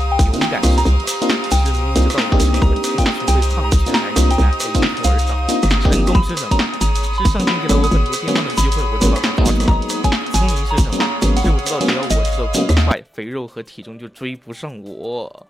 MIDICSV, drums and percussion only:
0, 0, Header, 1, 3, 480
1, 0, Start_track
1, 0, Key_signature, -3, "minor"
1, 0, Tempo, 441176
1, 930, Time_signature, 4, 2, 24, 8
1, 14057, End_track
2, 0, Start_track
2, 0, Title_t, "Shekere"
2, 215, Note_on_c, 9, 82, 97
2, 324, Note_off_c, 9, 82, 0
2, 360, Note_on_c, 9, 82, 53
2, 451, Note_off_c, 9, 82, 0
2, 451, Note_on_c, 9, 82, 43
2, 560, Note_off_c, 9, 82, 0
2, 689, Note_on_c, 9, 82, 103
2, 798, Note_off_c, 9, 82, 0
2, 846, Note_on_c, 9, 82, 58
2, 933, Note_off_c, 9, 82, 0
2, 933, Note_on_c, 9, 82, 41
2, 1042, Note_off_c, 9, 82, 0
2, 1170, Note_on_c, 9, 82, 103
2, 1279, Note_off_c, 9, 82, 0
2, 1325, Note_on_c, 9, 82, 60
2, 1405, Note_off_c, 9, 82, 0
2, 1405, Note_on_c, 9, 82, 43
2, 1514, Note_off_c, 9, 82, 0
2, 1643, Note_on_c, 9, 82, 110
2, 1752, Note_off_c, 9, 82, 0
2, 1800, Note_on_c, 9, 82, 59
2, 1890, Note_off_c, 9, 82, 0
2, 1890, Note_on_c, 9, 82, 44
2, 1999, Note_off_c, 9, 82, 0
2, 2133, Note_on_c, 9, 82, 91
2, 2242, Note_off_c, 9, 82, 0
2, 2289, Note_on_c, 9, 82, 55
2, 2376, Note_off_c, 9, 82, 0
2, 2376, Note_on_c, 9, 82, 45
2, 2485, Note_off_c, 9, 82, 0
2, 2611, Note_on_c, 9, 82, 104
2, 2719, Note_off_c, 9, 82, 0
2, 2775, Note_on_c, 9, 82, 49
2, 2849, Note_off_c, 9, 82, 0
2, 2849, Note_on_c, 9, 82, 42
2, 2958, Note_off_c, 9, 82, 0
2, 3087, Note_on_c, 9, 82, 108
2, 3196, Note_off_c, 9, 82, 0
2, 3253, Note_on_c, 9, 82, 58
2, 3330, Note_off_c, 9, 82, 0
2, 3330, Note_on_c, 9, 82, 40
2, 3439, Note_off_c, 9, 82, 0
2, 3565, Note_on_c, 9, 82, 105
2, 3674, Note_off_c, 9, 82, 0
2, 3725, Note_on_c, 9, 82, 58
2, 3805, Note_off_c, 9, 82, 0
2, 3805, Note_on_c, 9, 82, 42
2, 3914, Note_off_c, 9, 82, 0
2, 4046, Note_on_c, 9, 82, 88
2, 4155, Note_off_c, 9, 82, 0
2, 4203, Note_on_c, 9, 82, 60
2, 4291, Note_off_c, 9, 82, 0
2, 4291, Note_on_c, 9, 82, 41
2, 4400, Note_off_c, 9, 82, 0
2, 4533, Note_on_c, 9, 82, 105
2, 4641, Note_off_c, 9, 82, 0
2, 4692, Note_on_c, 9, 82, 56
2, 4773, Note_off_c, 9, 82, 0
2, 4773, Note_on_c, 9, 82, 42
2, 4882, Note_off_c, 9, 82, 0
2, 5006, Note_on_c, 9, 82, 97
2, 5114, Note_off_c, 9, 82, 0
2, 5167, Note_on_c, 9, 82, 56
2, 5243, Note_off_c, 9, 82, 0
2, 5243, Note_on_c, 9, 82, 42
2, 5352, Note_off_c, 9, 82, 0
2, 5485, Note_on_c, 9, 82, 102
2, 5594, Note_off_c, 9, 82, 0
2, 5641, Note_on_c, 9, 82, 57
2, 5733, Note_off_c, 9, 82, 0
2, 5733, Note_on_c, 9, 82, 41
2, 5842, Note_off_c, 9, 82, 0
2, 5971, Note_on_c, 9, 82, 85
2, 6080, Note_off_c, 9, 82, 0
2, 6120, Note_on_c, 9, 82, 51
2, 6202, Note_off_c, 9, 82, 0
2, 6202, Note_on_c, 9, 82, 44
2, 6311, Note_off_c, 9, 82, 0
2, 6444, Note_on_c, 9, 82, 93
2, 6553, Note_off_c, 9, 82, 0
2, 6600, Note_on_c, 9, 82, 54
2, 6691, Note_off_c, 9, 82, 0
2, 6691, Note_on_c, 9, 82, 38
2, 6799, Note_off_c, 9, 82, 0
2, 6935, Note_on_c, 9, 82, 88
2, 7044, Note_off_c, 9, 82, 0
2, 7087, Note_on_c, 9, 82, 55
2, 7169, Note_off_c, 9, 82, 0
2, 7169, Note_on_c, 9, 82, 36
2, 7278, Note_off_c, 9, 82, 0
2, 7411, Note_on_c, 9, 82, 101
2, 7519, Note_off_c, 9, 82, 0
2, 7565, Note_on_c, 9, 82, 60
2, 7651, Note_off_c, 9, 82, 0
2, 7651, Note_on_c, 9, 82, 43
2, 7760, Note_off_c, 9, 82, 0
2, 7891, Note_on_c, 9, 82, 93
2, 8000, Note_off_c, 9, 82, 0
2, 8049, Note_on_c, 9, 82, 53
2, 8126, Note_off_c, 9, 82, 0
2, 8126, Note_on_c, 9, 82, 37
2, 8235, Note_off_c, 9, 82, 0
2, 8373, Note_on_c, 9, 82, 95
2, 8482, Note_off_c, 9, 82, 0
2, 8528, Note_on_c, 9, 82, 54
2, 8609, Note_off_c, 9, 82, 0
2, 8609, Note_on_c, 9, 82, 37
2, 8718, Note_off_c, 9, 82, 0
2, 8844, Note_on_c, 9, 82, 94
2, 8953, Note_off_c, 9, 82, 0
2, 9008, Note_on_c, 9, 82, 54
2, 9090, Note_off_c, 9, 82, 0
2, 9090, Note_on_c, 9, 82, 38
2, 9199, Note_off_c, 9, 82, 0
2, 9330, Note_on_c, 9, 82, 96
2, 9439, Note_off_c, 9, 82, 0
2, 9486, Note_on_c, 9, 82, 55
2, 9557, Note_off_c, 9, 82, 0
2, 9557, Note_on_c, 9, 82, 36
2, 9666, Note_off_c, 9, 82, 0
2, 9808, Note_on_c, 9, 82, 90
2, 9916, Note_off_c, 9, 82, 0
2, 9958, Note_on_c, 9, 82, 53
2, 10045, Note_off_c, 9, 82, 0
2, 10045, Note_on_c, 9, 82, 38
2, 10153, Note_off_c, 9, 82, 0
2, 10290, Note_on_c, 9, 82, 96
2, 10398, Note_off_c, 9, 82, 0
2, 10451, Note_on_c, 9, 82, 49
2, 10528, Note_off_c, 9, 82, 0
2, 10528, Note_on_c, 9, 82, 37
2, 10637, Note_off_c, 9, 82, 0
2, 10764, Note_on_c, 9, 82, 93
2, 10873, Note_off_c, 9, 82, 0
2, 10924, Note_on_c, 9, 82, 50
2, 11012, Note_off_c, 9, 82, 0
2, 11012, Note_on_c, 9, 82, 35
2, 11121, Note_off_c, 9, 82, 0
2, 11250, Note_on_c, 9, 82, 89
2, 11358, Note_off_c, 9, 82, 0
2, 11412, Note_on_c, 9, 82, 57
2, 11492, Note_off_c, 9, 82, 0
2, 11492, Note_on_c, 9, 82, 39
2, 11601, Note_off_c, 9, 82, 0
2, 11725, Note_on_c, 9, 82, 90
2, 11834, Note_off_c, 9, 82, 0
2, 11886, Note_on_c, 9, 82, 52
2, 11973, Note_off_c, 9, 82, 0
2, 11973, Note_on_c, 9, 82, 35
2, 12082, Note_off_c, 9, 82, 0
2, 12206, Note_on_c, 9, 82, 91
2, 12314, Note_off_c, 9, 82, 0
2, 12369, Note_on_c, 9, 82, 54
2, 12453, Note_off_c, 9, 82, 0
2, 12453, Note_on_c, 9, 82, 38
2, 12562, Note_off_c, 9, 82, 0
2, 12691, Note_on_c, 9, 82, 89
2, 12800, Note_off_c, 9, 82, 0
2, 12850, Note_on_c, 9, 82, 59
2, 12925, Note_off_c, 9, 82, 0
2, 12925, Note_on_c, 9, 82, 35
2, 13033, Note_off_c, 9, 82, 0
2, 13169, Note_on_c, 9, 82, 87
2, 13278, Note_off_c, 9, 82, 0
2, 13328, Note_on_c, 9, 82, 54
2, 13406, Note_off_c, 9, 82, 0
2, 13406, Note_on_c, 9, 82, 38
2, 13514, Note_off_c, 9, 82, 0
2, 13642, Note_on_c, 9, 82, 95
2, 13751, Note_off_c, 9, 82, 0
2, 13811, Note_on_c, 9, 82, 49
2, 13890, Note_off_c, 9, 82, 0
2, 13890, Note_on_c, 9, 82, 37
2, 13999, Note_off_c, 9, 82, 0
2, 14057, End_track
3, 0, Start_track
3, 0, Title_t, "Drums"
3, 208, Note_on_c, 9, 36, 106
3, 209, Note_on_c, 9, 46, 109
3, 317, Note_off_c, 9, 36, 0
3, 317, Note_off_c, 9, 46, 0
3, 366, Note_on_c, 9, 42, 68
3, 449, Note_on_c, 9, 38, 121
3, 475, Note_off_c, 9, 42, 0
3, 558, Note_off_c, 9, 38, 0
3, 690, Note_on_c, 9, 37, 63
3, 690, Note_on_c, 9, 46, 115
3, 798, Note_off_c, 9, 37, 0
3, 798, Note_off_c, 9, 46, 0
3, 846, Note_on_c, 9, 42, 68
3, 955, Note_off_c, 9, 42, 0
3, 1086, Note_on_c, 9, 42, 37
3, 1169, Note_on_c, 9, 37, 57
3, 1169, Note_on_c, 9, 46, 106
3, 1195, Note_off_c, 9, 42, 0
3, 1278, Note_off_c, 9, 37, 0
3, 1278, Note_off_c, 9, 46, 0
3, 1326, Note_on_c, 9, 42, 64
3, 1409, Note_on_c, 9, 38, 127
3, 1435, Note_off_c, 9, 42, 0
3, 1518, Note_off_c, 9, 38, 0
3, 1566, Note_on_c, 9, 46, 62
3, 1649, Note_off_c, 9, 46, 0
3, 1649, Note_on_c, 9, 46, 111
3, 1758, Note_off_c, 9, 46, 0
3, 1805, Note_on_c, 9, 42, 65
3, 1914, Note_off_c, 9, 42, 0
3, 2129, Note_on_c, 9, 46, 109
3, 2237, Note_off_c, 9, 46, 0
3, 2285, Note_on_c, 9, 37, 71
3, 2285, Note_on_c, 9, 42, 65
3, 2369, Note_on_c, 9, 38, 125
3, 2394, Note_off_c, 9, 37, 0
3, 2394, Note_off_c, 9, 42, 0
3, 2478, Note_off_c, 9, 38, 0
3, 2525, Note_on_c, 9, 36, 115
3, 2608, Note_on_c, 9, 46, 109
3, 2634, Note_off_c, 9, 36, 0
3, 2717, Note_off_c, 9, 46, 0
3, 2765, Note_on_c, 9, 37, 58
3, 2765, Note_on_c, 9, 42, 67
3, 2848, Note_on_c, 9, 36, 125
3, 2874, Note_off_c, 9, 37, 0
3, 2874, Note_off_c, 9, 42, 0
3, 2957, Note_off_c, 9, 36, 0
3, 3005, Note_on_c, 9, 42, 36
3, 3089, Note_on_c, 9, 37, 56
3, 3089, Note_on_c, 9, 46, 105
3, 3114, Note_off_c, 9, 42, 0
3, 3197, Note_off_c, 9, 37, 0
3, 3197, Note_off_c, 9, 46, 0
3, 3245, Note_on_c, 9, 36, 67
3, 3245, Note_on_c, 9, 42, 66
3, 3327, Note_on_c, 9, 38, 127
3, 3354, Note_off_c, 9, 36, 0
3, 3354, Note_off_c, 9, 42, 0
3, 3436, Note_off_c, 9, 38, 0
3, 3485, Note_on_c, 9, 42, 35
3, 3568, Note_on_c, 9, 46, 109
3, 3593, Note_off_c, 9, 42, 0
3, 3676, Note_off_c, 9, 46, 0
3, 3724, Note_on_c, 9, 42, 66
3, 3833, Note_off_c, 9, 42, 0
3, 4047, Note_on_c, 9, 46, 104
3, 4049, Note_on_c, 9, 36, 112
3, 4156, Note_off_c, 9, 46, 0
3, 4157, Note_off_c, 9, 36, 0
3, 4204, Note_on_c, 9, 42, 62
3, 4288, Note_on_c, 9, 38, 124
3, 4313, Note_off_c, 9, 42, 0
3, 4397, Note_off_c, 9, 38, 0
3, 4529, Note_on_c, 9, 37, 59
3, 4529, Note_on_c, 9, 46, 108
3, 4637, Note_off_c, 9, 37, 0
3, 4637, Note_off_c, 9, 46, 0
3, 4684, Note_on_c, 9, 42, 65
3, 4793, Note_off_c, 9, 42, 0
3, 4925, Note_on_c, 9, 42, 35
3, 5008, Note_on_c, 9, 37, 53
3, 5008, Note_on_c, 9, 46, 106
3, 5034, Note_off_c, 9, 42, 0
3, 5117, Note_off_c, 9, 37, 0
3, 5117, Note_off_c, 9, 46, 0
3, 5165, Note_on_c, 9, 36, 64
3, 5165, Note_on_c, 9, 42, 68
3, 5248, Note_on_c, 9, 38, 127
3, 5274, Note_off_c, 9, 36, 0
3, 5274, Note_off_c, 9, 42, 0
3, 5357, Note_off_c, 9, 38, 0
3, 5406, Note_on_c, 9, 46, 59
3, 5489, Note_off_c, 9, 46, 0
3, 5489, Note_on_c, 9, 46, 100
3, 5597, Note_off_c, 9, 46, 0
3, 5647, Note_on_c, 9, 42, 67
3, 5756, Note_off_c, 9, 42, 0
3, 5970, Note_on_c, 9, 46, 103
3, 6079, Note_off_c, 9, 46, 0
3, 6127, Note_on_c, 9, 37, 65
3, 6127, Note_on_c, 9, 42, 65
3, 6210, Note_on_c, 9, 38, 127
3, 6236, Note_off_c, 9, 37, 0
3, 6236, Note_off_c, 9, 42, 0
3, 6319, Note_off_c, 9, 38, 0
3, 6366, Note_on_c, 9, 36, 115
3, 6449, Note_on_c, 9, 46, 105
3, 6475, Note_off_c, 9, 36, 0
3, 6558, Note_off_c, 9, 46, 0
3, 6608, Note_on_c, 9, 37, 54
3, 6608, Note_on_c, 9, 42, 67
3, 6689, Note_on_c, 9, 36, 122
3, 6716, Note_off_c, 9, 37, 0
3, 6716, Note_off_c, 9, 42, 0
3, 6798, Note_off_c, 9, 36, 0
3, 6847, Note_on_c, 9, 42, 38
3, 6930, Note_on_c, 9, 37, 51
3, 6930, Note_on_c, 9, 46, 105
3, 6956, Note_off_c, 9, 42, 0
3, 7039, Note_off_c, 9, 37, 0
3, 7039, Note_off_c, 9, 46, 0
3, 7086, Note_on_c, 9, 36, 62
3, 7088, Note_on_c, 9, 42, 66
3, 7171, Note_on_c, 9, 38, 121
3, 7195, Note_off_c, 9, 36, 0
3, 7196, Note_off_c, 9, 42, 0
3, 7280, Note_off_c, 9, 38, 0
3, 7329, Note_on_c, 9, 42, 39
3, 7411, Note_on_c, 9, 46, 104
3, 7437, Note_off_c, 9, 42, 0
3, 7520, Note_off_c, 9, 46, 0
3, 7567, Note_on_c, 9, 42, 67
3, 7676, Note_off_c, 9, 42, 0
3, 7889, Note_on_c, 9, 36, 107
3, 7890, Note_on_c, 9, 46, 105
3, 7998, Note_off_c, 9, 36, 0
3, 7999, Note_off_c, 9, 46, 0
3, 8048, Note_on_c, 9, 42, 70
3, 8130, Note_on_c, 9, 38, 121
3, 8156, Note_off_c, 9, 42, 0
3, 8239, Note_off_c, 9, 38, 0
3, 8370, Note_on_c, 9, 37, 55
3, 8370, Note_on_c, 9, 46, 107
3, 8479, Note_off_c, 9, 37, 0
3, 8479, Note_off_c, 9, 46, 0
3, 8527, Note_on_c, 9, 42, 69
3, 8636, Note_off_c, 9, 42, 0
3, 8767, Note_on_c, 9, 42, 39
3, 8850, Note_on_c, 9, 37, 52
3, 8850, Note_on_c, 9, 46, 105
3, 8876, Note_off_c, 9, 42, 0
3, 8959, Note_off_c, 9, 37, 0
3, 8959, Note_off_c, 9, 46, 0
3, 9007, Note_on_c, 9, 42, 70
3, 9090, Note_on_c, 9, 38, 118
3, 9115, Note_off_c, 9, 42, 0
3, 9199, Note_off_c, 9, 38, 0
3, 9247, Note_on_c, 9, 46, 63
3, 9330, Note_off_c, 9, 46, 0
3, 9330, Note_on_c, 9, 46, 108
3, 9439, Note_off_c, 9, 46, 0
3, 9486, Note_on_c, 9, 42, 71
3, 9595, Note_off_c, 9, 42, 0
3, 9810, Note_on_c, 9, 46, 107
3, 9918, Note_off_c, 9, 46, 0
3, 9966, Note_on_c, 9, 37, 66
3, 9966, Note_on_c, 9, 42, 71
3, 10050, Note_on_c, 9, 38, 115
3, 10075, Note_off_c, 9, 37, 0
3, 10075, Note_off_c, 9, 42, 0
3, 10159, Note_off_c, 9, 38, 0
3, 10206, Note_on_c, 9, 36, 103
3, 10290, Note_on_c, 9, 46, 111
3, 10315, Note_off_c, 9, 36, 0
3, 10398, Note_off_c, 9, 46, 0
3, 10446, Note_on_c, 9, 37, 52
3, 10446, Note_on_c, 9, 42, 69
3, 10529, Note_on_c, 9, 36, 118
3, 10555, Note_off_c, 9, 37, 0
3, 10555, Note_off_c, 9, 42, 0
3, 10638, Note_off_c, 9, 36, 0
3, 10687, Note_on_c, 9, 42, 40
3, 10770, Note_on_c, 9, 37, 52
3, 10770, Note_on_c, 9, 46, 110
3, 10796, Note_off_c, 9, 42, 0
3, 10879, Note_off_c, 9, 37, 0
3, 10879, Note_off_c, 9, 46, 0
3, 10926, Note_on_c, 9, 36, 61
3, 10928, Note_on_c, 9, 42, 73
3, 11010, Note_on_c, 9, 38, 117
3, 11034, Note_off_c, 9, 36, 0
3, 11036, Note_off_c, 9, 42, 0
3, 11119, Note_off_c, 9, 38, 0
3, 11168, Note_on_c, 9, 42, 40
3, 11251, Note_on_c, 9, 46, 110
3, 11276, Note_off_c, 9, 42, 0
3, 11360, Note_off_c, 9, 46, 0
3, 11408, Note_on_c, 9, 42, 71
3, 11516, Note_off_c, 9, 42, 0
3, 11729, Note_on_c, 9, 36, 102
3, 11730, Note_on_c, 9, 46, 112
3, 11838, Note_off_c, 9, 36, 0
3, 11839, Note_off_c, 9, 46, 0
3, 11887, Note_on_c, 9, 42, 70
3, 11971, Note_on_c, 9, 38, 115
3, 11996, Note_off_c, 9, 42, 0
3, 12079, Note_off_c, 9, 38, 0
3, 12211, Note_on_c, 9, 37, 59
3, 12211, Note_on_c, 9, 46, 114
3, 12319, Note_off_c, 9, 37, 0
3, 12319, Note_off_c, 9, 46, 0
3, 12367, Note_on_c, 9, 42, 71
3, 12475, Note_off_c, 9, 42, 0
3, 12608, Note_on_c, 9, 42, 38
3, 12691, Note_on_c, 9, 37, 54
3, 12691, Note_on_c, 9, 46, 116
3, 12716, Note_off_c, 9, 42, 0
3, 12800, Note_off_c, 9, 37, 0
3, 12800, Note_off_c, 9, 46, 0
3, 12848, Note_on_c, 9, 42, 69
3, 12930, Note_on_c, 9, 38, 121
3, 12957, Note_off_c, 9, 42, 0
3, 13039, Note_off_c, 9, 38, 0
3, 13087, Note_on_c, 9, 46, 63
3, 13171, Note_off_c, 9, 46, 0
3, 13171, Note_on_c, 9, 46, 119
3, 13280, Note_off_c, 9, 46, 0
3, 13327, Note_on_c, 9, 42, 73
3, 13436, Note_off_c, 9, 42, 0
3, 13650, Note_on_c, 9, 46, 110
3, 13759, Note_off_c, 9, 46, 0
3, 13807, Note_on_c, 9, 37, 69
3, 13807, Note_on_c, 9, 42, 70
3, 13891, Note_on_c, 9, 38, 121
3, 13916, Note_off_c, 9, 37, 0
3, 13916, Note_off_c, 9, 42, 0
3, 14000, Note_off_c, 9, 38, 0
3, 14057, End_track
0, 0, End_of_file